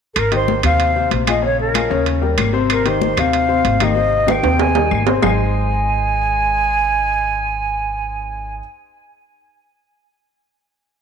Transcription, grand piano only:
0.32 0.58 D#3 medium
0.32 0.58 D#4 medium
0.32 0.58 G4 medium
0.64 0.90 C3 medium
0.64 0.90 C4 medium
0.64 0.90 C5 medium
0.96 1.22 C3 medium
0.96 1.22 C4 medium
0.96 1.22 C5 medium
1.27 1.40 F3 medium
1.27 1.40 F4 medium
1.27 1.41 G#4 medium
1.42 1.68 C#3 medium
1.42 1.69 C#4 medium
1.42 1.69 C#5 medium
1.74 1.88 F3 medium
1.74 1.88 F4 medium
1.74 1.88 G#4 medium
1.90 2.16 C#3 medium
1.90 2.16 C#4 medium
1.90 2.17 C#5 medium
2.21 2.48 G3 medium
2.21 2.48 G4 medium
2.21 2.48 A#4 medium
2.53 2.79 C3 medium
2.53 2.79 C4 medium
2.53 2.80 C5 medium
2.85 3.11 D#3 medium
2.85 3.11 D#4 medium
2.85 3.12 G4 medium
3.17 3.43 C3 medium
3.17 3.44 C4 medium
3.17 3.44 C5 medium
3.48 3.75 C3 medium
3.48 3.75 C4 medium
3.48 3.75 C5 medium
3.80 3.93 D#3 medium
3.80 3.93 D#4 medium
3.80 3.94 G4 medium
3.96 4.22 C3 medium
3.96 4.22 C4 medium
3.96 4.22 C5 medium
4.27 4.40 D#3 medium
4.27 4.40 D#4 medium
4.27 4.41 G4 medium
4.43 4.69 C3 medium
4.43 4.70 C4 medium
4.43 4.70 C5 medium
4.75 5.02 D#3 medium
4.75 5.02 G3 medium
4.75 5.02 D#4 medium
5.07 5.20 C3 medium
5.07 5.20 C4 medium
5.07 5.20 C5 medium
5.22 8.58 G#3 medium
5.22 8.58 D#4 medium
5.22 8.58 G#4 medium
5.22 8.58 C5 medium
5.22 8.58 D#5 medium

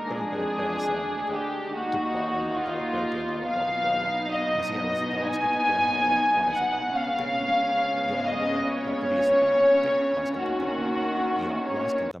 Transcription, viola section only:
0.10 1.71 G#3 soft
0.10 1.71 D4 medium
1.74 3.45 A#3 medium
1.74 3.44 D#4 medium
3.46 6.92 B3 medium
3.46 6.92 D#4 medium
6.96 10.36 B3 medium
6.96 12.07 C#4 medium
10.39 12.07 A#3 medium

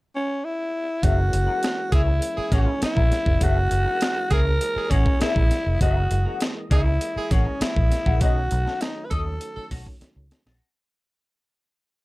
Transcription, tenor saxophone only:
1.92 2.02 G#4 loud
2.37 2.75 G#4 loud
4.31 4.40 G#4 loud
4.77 4.96 G#4 medium
6.72 6.81 G#4 loud
7.17 7.36 G#4 medium
9.10 9.20 A4 loud
9.56 9.75 A4 medium

